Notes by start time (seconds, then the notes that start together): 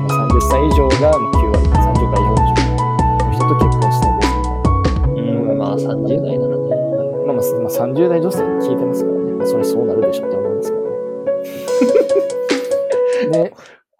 Already playing: C#3 B3 C#4 E4 G#4 B4 E5
0.09 D#6, closed hi-hat
0.30 C#2 C#6, kick, closed hi-hat
0.41 closed hi-hat
0.50 B5, cross-stick, closed hi-hat
0.71 C#2 B5, kick, closed hi-hat
0.91 C#3, snare, clap, closed hi-hat
1.03 C#2
1.12 C#6, closed hi-hat
1.33 C#2 B5, kick, closed hi-hat
1.54 C#2, kick, cross-stick, open hi-hat
1.65 kick
1.71 B1 B2 A3 D#4 A4 F#5 A5, kick, closed hi-hat
1.78 D#4
1.95 B1 B5, kick, closed hi-hat
2.16 B5, cross-stick, closed hi-hat
2.37 B1 A5, kick, closed hi-hat
2.57 snare, clap, closed hi-hat
2.78 B5, closed hi-hat
2.99 B1 A5, kick, closed hi-hat
3.20 cross-stick, closed hi-hat
3.31 B2
3.40 C#6, closed hi-hat
3.61 B2 B5, kick, closed hi-hat
3.72 closed hi-hat
3.82 A5, closed hi-hat
4.02 B1 A5, kick, closed hi-hat
4.22 B5, snare, clap, closed hi-hat
4.44 closed hi-hat
4.65 F#2 C#6, kick, closed hi-hat
4.85 B1, kick, cross-stick, snare
4.96 kick
5.03 C#3 B3 E4 G#4 B4 C#5
5.09 E4
5.27 C#5
5.48 C#5
5.68 B4
6.09 C#5
6.30 B4
6.71 D#5
6.92 C#5
7.13 B4
7.34 B4
7.75 C#5
7.96 B4
8.33 F#3 A3 C#4 F#4 A4
8.40 A4
8.58 B4
8.78 B4
8.99 A4
9.40 B4
9.61 A4
10.02 C#5
10.23 B4
10.44 A4
10.65 A4
10.85 B4
11.26 C#5
11.68 B4, closed hi-hat, crash
11.88 C#5, closed hi-hat
12.09 C#5, closed hi-hat
12.30 B4, closed hi-hat
12.50 snare, clap, closed hi-hat
12.58 closed hi-hat
12.64 closed hi-hat
12.71 C#5, closed hi-hat
12.92 B4, closed hi-hat
13.13 closed hi-hat
13.33 D#5, closed hi-hat